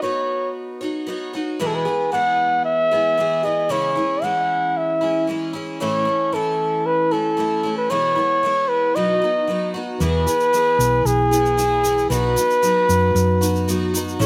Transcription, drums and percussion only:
0, 0, Header, 1, 2, 480
1, 0, Start_track
1, 0, Key_signature, 4, "major"
1, 0, Tempo, 524934
1, 1469, Time_signature, 4, 2, 24, 8
1, 13036, End_track
2, 0, Start_track
2, 0, Title_t, "Drums"
2, 9150, Note_on_c, 9, 82, 54
2, 9241, Note_off_c, 9, 82, 0
2, 9395, Note_on_c, 9, 82, 69
2, 9486, Note_off_c, 9, 82, 0
2, 9513, Note_on_c, 9, 82, 23
2, 9604, Note_off_c, 9, 82, 0
2, 9635, Note_on_c, 9, 82, 59
2, 9727, Note_off_c, 9, 82, 0
2, 9879, Note_on_c, 9, 82, 73
2, 9971, Note_off_c, 9, 82, 0
2, 10117, Note_on_c, 9, 82, 58
2, 10208, Note_off_c, 9, 82, 0
2, 10359, Note_on_c, 9, 82, 74
2, 10451, Note_off_c, 9, 82, 0
2, 10476, Note_on_c, 9, 82, 23
2, 10567, Note_off_c, 9, 82, 0
2, 10593, Note_on_c, 9, 82, 59
2, 10684, Note_off_c, 9, 82, 0
2, 10832, Note_on_c, 9, 82, 81
2, 10924, Note_off_c, 9, 82, 0
2, 10955, Note_on_c, 9, 82, 22
2, 11047, Note_off_c, 9, 82, 0
2, 11078, Note_on_c, 9, 82, 63
2, 11169, Note_off_c, 9, 82, 0
2, 11313, Note_on_c, 9, 82, 77
2, 11404, Note_off_c, 9, 82, 0
2, 11434, Note_on_c, 9, 82, 24
2, 11525, Note_off_c, 9, 82, 0
2, 11551, Note_on_c, 9, 82, 68
2, 11642, Note_off_c, 9, 82, 0
2, 11793, Note_on_c, 9, 82, 73
2, 11884, Note_off_c, 9, 82, 0
2, 12035, Note_on_c, 9, 82, 63
2, 12126, Note_off_c, 9, 82, 0
2, 12274, Note_on_c, 9, 82, 78
2, 12366, Note_off_c, 9, 82, 0
2, 12397, Note_on_c, 9, 82, 23
2, 12488, Note_off_c, 9, 82, 0
2, 12515, Note_on_c, 9, 82, 59
2, 12607, Note_off_c, 9, 82, 0
2, 12756, Note_on_c, 9, 82, 81
2, 12848, Note_off_c, 9, 82, 0
2, 12879, Note_on_c, 9, 82, 23
2, 12971, Note_off_c, 9, 82, 0
2, 12998, Note_on_c, 9, 82, 62
2, 13036, Note_off_c, 9, 82, 0
2, 13036, End_track
0, 0, End_of_file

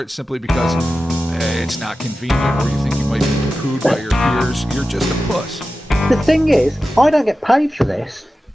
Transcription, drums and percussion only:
0, 0, Header, 1, 2, 480
1, 0, Start_track
1, 0, Tempo, 602410
1, 400, Time_signature, 6, 3, 24, 8
1, 6550, End_track
2, 0, Start_track
2, 0, Title_t, "Drums"
2, 395, Note_on_c, 9, 42, 71
2, 397, Note_on_c, 9, 36, 88
2, 475, Note_off_c, 9, 42, 0
2, 477, Note_off_c, 9, 36, 0
2, 639, Note_on_c, 9, 42, 50
2, 718, Note_off_c, 9, 42, 0
2, 877, Note_on_c, 9, 42, 55
2, 956, Note_off_c, 9, 42, 0
2, 1118, Note_on_c, 9, 42, 72
2, 1198, Note_off_c, 9, 42, 0
2, 1359, Note_on_c, 9, 42, 51
2, 1439, Note_off_c, 9, 42, 0
2, 1594, Note_on_c, 9, 42, 51
2, 1674, Note_off_c, 9, 42, 0
2, 1832, Note_on_c, 9, 42, 72
2, 1837, Note_on_c, 9, 36, 94
2, 1911, Note_off_c, 9, 42, 0
2, 1917, Note_off_c, 9, 36, 0
2, 2069, Note_on_c, 9, 42, 51
2, 2149, Note_off_c, 9, 42, 0
2, 2317, Note_on_c, 9, 42, 55
2, 2396, Note_off_c, 9, 42, 0
2, 2554, Note_on_c, 9, 42, 66
2, 2558, Note_on_c, 9, 38, 90
2, 2634, Note_off_c, 9, 42, 0
2, 2637, Note_off_c, 9, 38, 0
2, 2796, Note_on_c, 9, 42, 49
2, 2876, Note_off_c, 9, 42, 0
2, 3033, Note_on_c, 9, 42, 47
2, 3113, Note_off_c, 9, 42, 0
2, 3268, Note_on_c, 9, 42, 66
2, 3277, Note_on_c, 9, 36, 86
2, 3348, Note_off_c, 9, 42, 0
2, 3356, Note_off_c, 9, 36, 0
2, 3511, Note_on_c, 9, 42, 44
2, 3591, Note_off_c, 9, 42, 0
2, 3749, Note_on_c, 9, 42, 52
2, 3829, Note_off_c, 9, 42, 0
2, 3989, Note_on_c, 9, 42, 60
2, 3992, Note_on_c, 9, 38, 80
2, 4069, Note_off_c, 9, 42, 0
2, 4072, Note_off_c, 9, 38, 0
2, 4230, Note_on_c, 9, 42, 50
2, 4310, Note_off_c, 9, 42, 0
2, 4476, Note_on_c, 9, 42, 49
2, 4556, Note_off_c, 9, 42, 0
2, 4715, Note_on_c, 9, 42, 72
2, 4716, Note_on_c, 9, 36, 92
2, 4795, Note_off_c, 9, 42, 0
2, 4796, Note_off_c, 9, 36, 0
2, 4961, Note_on_c, 9, 42, 48
2, 5041, Note_off_c, 9, 42, 0
2, 5198, Note_on_c, 9, 42, 54
2, 5278, Note_off_c, 9, 42, 0
2, 5436, Note_on_c, 9, 36, 61
2, 5439, Note_on_c, 9, 42, 64
2, 5442, Note_on_c, 9, 38, 83
2, 5516, Note_off_c, 9, 36, 0
2, 5519, Note_off_c, 9, 42, 0
2, 5522, Note_off_c, 9, 38, 0
2, 5676, Note_on_c, 9, 42, 54
2, 5756, Note_off_c, 9, 42, 0
2, 5915, Note_on_c, 9, 42, 55
2, 5995, Note_off_c, 9, 42, 0
2, 6550, End_track
0, 0, End_of_file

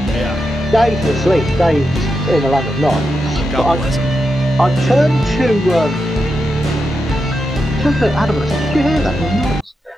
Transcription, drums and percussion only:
0, 0, Header, 1, 2, 480
1, 0, Start_track
1, 0, Key_signature, -1, "minor"
1, 0, Tempo, 936037
1, 38, Time_signature, 4, 2, 24, 8
1, 4927, End_track
2, 0, Start_track
2, 0, Title_t, "Drums"
2, 39, Note_on_c, 9, 36, 117
2, 41, Note_on_c, 9, 49, 62
2, 91, Note_off_c, 9, 36, 0
2, 93, Note_off_c, 9, 49, 0
2, 523, Note_on_c, 9, 49, 64
2, 530, Note_on_c, 9, 38, 113
2, 574, Note_off_c, 9, 49, 0
2, 582, Note_off_c, 9, 38, 0
2, 762, Note_on_c, 9, 36, 112
2, 813, Note_off_c, 9, 36, 0
2, 1003, Note_on_c, 9, 36, 117
2, 1008, Note_on_c, 9, 49, 71
2, 1055, Note_off_c, 9, 36, 0
2, 1059, Note_off_c, 9, 49, 0
2, 1485, Note_on_c, 9, 49, 64
2, 1492, Note_on_c, 9, 38, 116
2, 1536, Note_off_c, 9, 49, 0
2, 1544, Note_off_c, 9, 38, 0
2, 1723, Note_on_c, 9, 36, 96
2, 1775, Note_off_c, 9, 36, 0
2, 1963, Note_on_c, 9, 36, 102
2, 1964, Note_on_c, 9, 49, 63
2, 2014, Note_off_c, 9, 36, 0
2, 2015, Note_off_c, 9, 49, 0
2, 2440, Note_on_c, 9, 49, 57
2, 2447, Note_on_c, 9, 38, 109
2, 2491, Note_off_c, 9, 49, 0
2, 2498, Note_off_c, 9, 38, 0
2, 2681, Note_on_c, 9, 36, 117
2, 2732, Note_off_c, 9, 36, 0
2, 2922, Note_on_c, 9, 49, 67
2, 2973, Note_off_c, 9, 49, 0
2, 3047, Note_on_c, 9, 38, 35
2, 3098, Note_off_c, 9, 38, 0
2, 3160, Note_on_c, 9, 36, 110
2, 3211, Note_off_c, 9, 36, 0
2, 3400, Note_on_c, 9, 49, 58
2, 3407, Note_on_c, 9, 38, 108
2, 3451, Note_off_c, 9, 49, 0
2, 3459, Note_off_c, 9, 38, 0
2, 3638, Note_on_c, 9, 36, 97
2, 3690, Note_off_c, 9, 36, 0
2, 3876, Note_on_c, 9, 49, 67
2, 3878, Note_on_c, 9, 36, 102
2, 3927, Note_off_c, 9, 49, 0
2, 3929, Note_off_c, 9, 36, 0
2, 4357, Note_on_c, 9, 49, 68
2, 4364, Note_on_c, 9, 38, 116
2, 4408, Note_off_c, 9, 49, 0
2, 4415, Note_off_c, 9, 38, 0
2, 4597, Note_on_c, 9, 36, 121
2, 4648, Note_off_c, 9, 36, 0
2, 4837, Note_on_c, 9, 49, 71
2, 4838, Note_on_c, 9, 36, 119
2, 4889, Note_off_c, 9, 36, 0
2, 4889, Note_off_c, 9, 49, 0
2, 4927, End_track
0, 0, End_of_file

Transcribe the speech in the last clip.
yeah. Dave is asleep. Dave's in the land of Nod. God But I- bless him. I turned to um, turned to Adam and I said, "Did you hear that?" And he nods.